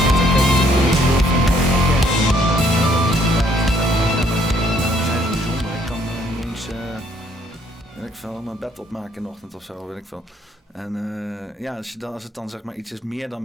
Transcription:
Already playing: F2 C3 F3 A3 C4 F4 C5
0.09 F1 C3 F3, kick
0.37 C2 F2 C3 F3 A3 C4 F4, open hi-hat
0.64 C3 F3
0.92 F1 F2 C3 F3 A3 C4 F4, snare, open hi-hat
1.19 C3 F3 A3 C4 F4, kick
1.46 F2 C3 F3, kick, open hi-hat
1.74 F3 A3 C4 F4
1.78 C3
2.02 A1 A2 E3 A3 C4 E4 C5, kick, crash
2.30 A1 E3 A3 D5, kick
2.57 E2 A2 E3 A3 C4 E4 E5, open hi-hat
2.84 E3 A3 D5
3.12 A1 A2 E3 A3 C4 E4 E5, snare, open hi-hat
3.39 E3 A3 C4 E4 G5, kick
3.67 A2 E3 A3 E5, kick, open hi-hat
3.94 E3 A3 C4 E4
4.22 A1 A2 E3 A3 C4 E4 E5, kick, open hi-hat
4.50 A1 E3 A3, kick
4.77 E2 A2 E3 A3 C4 E4, open hi-hat
5.04 E3 A3
5.32 A1 A2 E3 A3 C4 E4 E5, snare, open hi-hat
5.58 E3 A3 C4 E4 G5, kick
5.63 A3
5.86 A2 E3 A3 A5, kick, open hi-hat
6.15 E3 A3 C4 E4
6.42 B1 B2 F#3 B3 D4 F#4 F#5, kick, open hi-hat
6.70 B1 F#3 B3 F#5, kick
6.96 B2 F#3 B3 D4 F#4 A5, open hi-hat
7.00 F#2
7.25 F#3 B3
7.51 B1 B2 F#3 B3 D4 F#5, snare, open hi-hat
7.55 F#4
7.80 F#3 B3 D4 F#4, kick
7.90 F5
7.96 snare
8.07 B2 F#3 B3, kick, open hi-hat
8.34 F#3 B3 D4 F#4 D5
8.61 A1 A2 E3 A3 C4 E4 D5, kick, open hi-hat
8.89 A1 E3 A3, kick
9.17 E2 A2 E3 A3 C4 E4, open hi-hat
9.45 E3 A3
9.72 A1 A2 E3 A3 C4 E4, snare, open hi-hat
9.86 C5
9.99 E3 A3 C4 E4, kick
10.03 A3
10.15 snare
10.27 G1 A2 E3 A3, kick, snare
10.43 snare
10.54 A1 E3 A3 C4 E4, snare
10.58 A3
10.70 snare

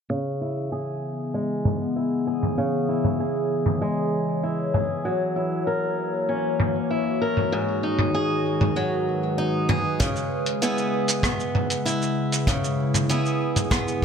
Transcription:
0.10 C#3 E3
0.41 E4
0.59 B3
0.72 G#4
1.32 G#3 G#4
1.65 C#5, mid tom
1.96 E4
2.27 G#4
2.43 mid tom
2.58 C#3
2.89 E4
3.04 mid tom
3.20 G#4
3.66 mid tom
3.82 G#3
4.43 E4
4.74 G#4, mid tom
5.05 F#3
5.36 E4
5.46 A#3
5.67 A#4
6.17 F#4
6.29 C#4
6.60 mid tom
6.90 E4
7.22 A#4
7.37 mid tom
7.52 G#2 D#3
7.83 D#4
7.90 G#3
7.99 mid tom
8.15 G#4
8.59 B4, mid tom
8.76 F#3
9.38 D#4
9.69 G#4, mid tom
10.00 C#3, kick, closed hi-hat, shaker
10.16 shaker
10.46 closed hi-hat
10.62 B3 E4 G#4, closed hi-hat, shaker
10.78 shaker
11.08 closed hi-hat, shaker
11.23 B3, kick, cross-stick, closed hi-hat, shaker
11.40 shaker
11.44 E4
11.55 mid tom
11.70 closed hi-hat, shaker
11.86 E4, closed hi-hat, shaker
12.02 shaker
12.32 closed hi-hat, shaker
12.47 C#3, kick, closed hi-hat, shaker
12.64 shaker
12.94 closed hi-hat, mid tom, shaker
13.09 B3 E4 G#4, closed hi-hat, shaker
13.26 shaker
13.56 closed hi-hat, mid tom, shaker
13.71 B3, kick, cross-stick, closed hi-hat, shaker
13.88 shaker

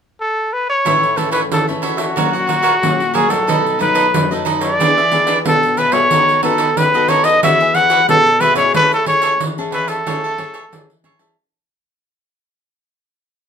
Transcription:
0.20 A4
0.53 B4
0.69 C#5
0.85 A2 E3 A3 C#4 E4 A4 C#5 E5, pandeiro
1.03 pandeiro
1.16 E3 A3 C#4 E4 A4 C#5 E5, pandeiro
1.31 E4 A4 B4 C#5 E5, pandeiro
1.52 E3 A4, pandeiro
1.68 E3 A3 C#4 A4 C#5 E5, pandeiro
1.82 E4 F#4 A4 C#5 E5, pandeiro
1.97 A4 C#5 E5, pandeiro
2.16 A#2 F#3 A#3 C#4 F#4 A#4 C#5 F#5, pandeiro
2.33 A#4 C#5 F#5, pandeiro
2.47 F#4 A#4 C#5 F#5, pandeiro
2.62 F#4 A#4 C#5 F#5, pandeiro
2.83 A#2 F#3 A#3 C#4, pandeiro
3.00 pandeiro
3.14 F#3 A#3 C#4 F#4 G#4 A#4 C#5 F#5, pandeiro
3.29 F#3 A3 D#4 A4 A#4 C#5 F#5, pandeiro
3.47 B2 D#4 A4 B4 D#5, pandeiro
3.66 pandeiro
3.79 F#3 A3 D#4 A4 B4 D#5, pandeiro
3.95 D#4 A4 B4 D#5, pandeiro
4.14 F#2, pandeiro
4.31 F#3 A3 D#4 A4 B4 D#5, pandeiro
4.45 D#4 A4 B4 D#5, pandeiro
4.60 A4 B4 D5 D#5, pandeiro
4.80 E3 B3 D4 G#4 B4 E5, pandeiro
4.97 G#4 B4 E5, pandeiro
5.12 B3 D4 G#4 B4 E5, pandeiro
5.27 D4 G#4 B4 E5, pandeiro
5.45 B2 B3 D4 A4, pandeiro
5.63 pandeiro
5.77 D4 G#4 B4 E5, pandeiro
5.92 B3 F#4 G#4 A4 B4 C#5 E5, pandeiro
6.11 D#3 D#4 A4 B4 D#5, pandeiro
6.29 pandeiro
6.43 B3 D#4 F#4 A4 B4 D#5, pandeiro
6.58 D#4 A4 B4 D#5, pandeiro
6.77 D#3 B4, pandeiro
6.94 B3 F#4 A4 B4 D#5, pandeiro
7.08 D#4 A4 B4 C#5 D#5, pandeiro
7.24 A4 B4 D#5, pandeiro
7.43 E3 B3 F#4 G#4 B4 E5, pandeiro
7.60 G#4 B4 E5, pandeiro
7.74 F#4 G#4 B4 E5 F#5, pandeiro
7.90 F#4 G#4 B4 E5, pandeiro
8.08 B2 B3 F#4 G#4 A4, pandeiro
8.26 pandeiro
8.40 B3 F#4 G#4 B4 E5, pandeiro
8.55 C#4 E4 G#4 B4 C#5 E5, pandeiro
8.74 A3 B4 C#5 E5 A5, pandeiro
8.92 A4, pandeiro
9.06 C#4 E4 G#4 C#5 E5 A5, pandeiro
9.22 G#4 C#5 E5 A5, pandeiro
9.40 E3, pandeiro
9.58 C#4 E4 G#4 C#5 E5 A5, pandeiro
9.72 G#4 B4 C#5 E5 A5, pandeiro
9.88 A4 C#5 E5 A5, pandeiro
10.06 A3 C#4 E4 G#4 C#5 E5 A5, pandeiro
10.24 C#5 E5 A5, pandeiro
10.38 C#4 E4 G#4 C#5 E5 A5, pandeiro
10.54 G#4 C#5 E5 A5, pandeiro
10.72 E3 C#4 E4 G#4, pandeiro
10.90 pandeiro
11.04 C#4 E4 G#4 C#5 E5 A5, pandeiro
11.19 C#4 E4 G#4 C#5 E5 A5, pandeiro

